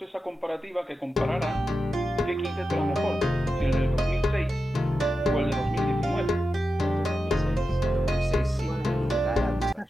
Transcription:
1.16 A#1 D3 G3 D4 G4, cowbell
1.42 G3 D4 G4, cowbell
1.55 A#1
1.67 D3 G3 D4 G4, cowbell
1.93 G3 D4 F4 G4
2.18 F2, muted nylon-string guitar stroke, cowbell
2.45 G4
2.70 D3 G3 D4 G4, cowbell
2.96 G3 D4 G4 D#5, cowbell
3.21 F1 C3 D#3 A3 C4 D#4 F4, cowbell
3.46 A3 C4 F4 C5
3.60 F1
3.72 C3 D#3 A3 C4 F4, cowbell
3.97 A3 C4 F4 D#5, cowbell
4.23 C2, muted nylon-string guitar stroke, cowbell
4.49 A4
4.74 C3 D#3 A3 C4 F4, cowbell
5.00 A3 C4 D4 F4, cowbell
5.25 A#1 D3 G3 D4 G4, cowbell
5.51 G3 D4 G4, cowbell
5.64 A#1
5.77 D3 G3 D4 G4, cowbell
6.03 G3 D4 F4 G4
6.28 F2, muted nylon-string guitar stroke, cowbell
6.54 G4
6.79 D3 G3 D4 G4, cowbell
7.05 G3 G4 D#5, cowbell
7.31 F1 C3 D#3 A3 C4 D#4 F4, cowbell
7.57 A3 C4 F4 C5
7.69 F1
7.82 C3 D#3 A3 C4 F4, cowbell
8.08 A3 C4 F4 D#5, cowbell
8.33 C2, muted nylon-string guitar stroke, cowbell
8.59 A4
8.84 C3 D#3 A3 C4 F4, cowbell
9.10 A3 C4 D4 F4, cowbell
9.36 A#1 D3 G3 D4 G4, cowbell
9.61 G3 G4, cowbell

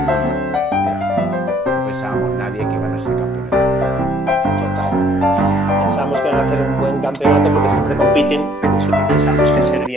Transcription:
Already playing: D2 F#5
0.08 C5 E5
0.24 D3 F#3 C4
0.54 D5 F#5
0.71 G2 G5
0.86 E5
1.01 F5
1.10 D5
1.17 F3 G3 B3 E5
1.33 C5
1.48 B4 D5
1.66 C3 G4 C5
2.12 B1 B2
2.59 A1 A2
3.05 B1 B2
3.52 C2 C3 G4 D5
3.81 G4 C5 E5
3.98 E3 G3 C4
4.27 C5 E5 G5
4.44 G1 G2
4.92 F#1 F#2
5.21 D5 F5 A5
5.38 G1 G2
5.68 B4 D5 G5
5.86 F3 A3 B3
6.14 G4 C5 E5
6.32 C2 C3
6.78 E3 G3 C4
7.24 G1 G2 D4 A4
7.53 D4 G4 B4
7.71 D1 D2
8.00 G4 B4 D5
8.18 G3 B3 D4
8.63 G1 G2
8.93 E5
9.09 D2 D3
9.39 F#4 A4 D5
9.56 F#3 C4 D4

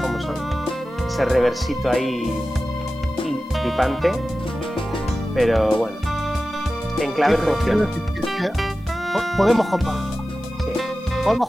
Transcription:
Already playing: C2 D#3 G3 A#3 D4 F4 C5 C6
0.04 closed hi-hat
0.20 D#4, snare
0.35 D4, closed hi-hat
0.51 kick
0.66 C4, snare, closed hi-hat
0.85 A#3
0.99 A#1, kick, closed hi-hat
1.13 closed hi-hat
1.29 kick, closed hi-hat
1.60 muted fingered electric bass stroke, kick, closed hi-hat
1.78 C2
1.92 snare, closed hi-hat
2.21 G3 D#4, open hi-hat
2.25 C#2 A#3 D5
2.55 C2, kick, closed hi-hat
2.87 closed hi-hat
3.03 kick
3.17 snare, closed hi-hat
3.50 D2, kick, closed hi-hat
3.54 D#4
3.82 kick, closed hi-hat
3.99 D#2 D4
4.12 C2 D#3 G3 A#3 D4, closed hi-hat
4.17 C4
4.29 A#1, closed hi-hat
4.45 D2 A#3, snare
4.52 D4 D5
4.61 A#3 D#4 A#4 D#5, snare
4.69 F4 F5
4.77 G#1 G4 C5 G5, snare
4.85 G#4 G#5
4.93 D4 G4 A#4 A#5, snare
5.00 C5 C6
5.04 F3 G3 D5, kick, splash
5.08 G1 A#3 D4 D6
5.40 closed hi-hat
5.56 kick
5.71 snare, closed hi-hat
6.03 G#1 D4, kick, snare, closed hi-hat
6.18 closed hi-hat
6.35 kick, closed hi-hat
6.53 D4
6.66 A#3, muted fingered electric bass stroke, kick, closed hi-hat
6.81 A#1, closed hi-hat
6.97 G3, snare, closed hi-hat
7.16 A#3
7.29 G#1, open hi-hat
7.57 G1 F3 G3, kick, closed hi-hat
7.61 A#3 D4
7.77 snare
7.92 closed hi-hat
8.08 kick
8.22 G4, snare, closed hi-hat
8.55 G#1 G4, kick, closed hi-hat
8.70 closed hi-hat
8.87 F4, kick, closed hi-hat
9.17 muted fingered electric bass stroke, closed hi-hat
9.34 A#1
9.47 F3 G3 A#3 D4, snare, closed hi-hat
9.77 C2 D#3 G3 C5 D#6, kick, open hi-hat
9.82 A#3 C4 D4
10.12 closed hi-hat
10.28 snare
10.43 closed hi-hat
10.60 kick
10.75 C4, snare, closed hi-hat
11.07 A#1 C4, kick, closed hi-hat
11.23 closed hi-hat

